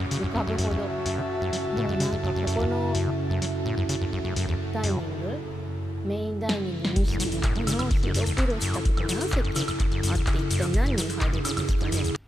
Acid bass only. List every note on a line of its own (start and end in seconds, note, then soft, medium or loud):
0.11 0.18 C#3 loud
0.23 0.27 F#2 medium
0.35 0.41 F#2 medium
0.47 0.56 F#2 medium
0.58 0.68 F#2 medium
0.70 0.77 E2 medium
1.06 1.19 F#2 medium
1.18 1.21 F#3 loud
1.41 1.51 F#2 medium
1.53 1.57 F#3 medium
1.76 1.86 A2 medium
1.88 1.95 F#2 medium
2.00 2.07 C#3 loud
2.12 2.16 F#2 medium
2.24 2.30 F#2 medium
2.36 2.45 F#2 medium
2.47 2.57 F#2 loud
2.59 2.66 E2 medium
2.95 3.08 F#2 medium
3.07 3.10 F#3 loud
3.30 3.40 F#2 medium
3.42 3.46 F#3 medium
3.66 3.75 A2 medium
3.78 3.84 F#2 medium
3.89 3.96 C#3 medium
4.01 4.05 F#2 medium
4.13 4.19 F#2 medium
4.25 4.34 F#2 medium
4.36 4.46 F#2 loud
4.48 4.55 E2 medium
4.84 4.97 F#2 medium
4.96 4.99 F#3 loud
7.08 7.18 F#2 medium
7.20 7.24 F#3 medium
7.43 7.53 A2 medium
7.56 7.62 F#2 medium
7.67 7.74 C#3 loud
7.79 7.83 F#2 medium
7.91 7.97 F#2 medium
8.03 8.12 F#2 medium
8.15 8.24 F#2 loud
8.26 8.33 E2 medium
8.62 8.75 F#2 medium
8.74 8.77 F#3 loud
8.97 9.07 F#2 medium
9.09 9.13 F#3 medium
9.33 9.42 A2 medium
9.45 9.51 F#2 medium
9.56 9.63 C#3 loud
9.68 9.72 F#2 medium
9.80 9.86 F#2 medium
9.92 10.01 F#2 medium
10.03 10.13 F#2 loud
10.15 10.22 E2 medium
10.50 10.64 F#2 medium
10.62 10.66 F#3 loud
10.86 10.96 F#2 medium
10.98 11.02 F#3 medium
11.21 11.31 A2 medium
11.33 11.40 F#2 medium
11.45 11.52 C#3 loud
11.57 11.61 F#2 medium
11.69 11.75 F#2 medium
11.81 11.90 F#2 medium
11.92 12.02 F#2 loud
12.04 12.11 E2 medium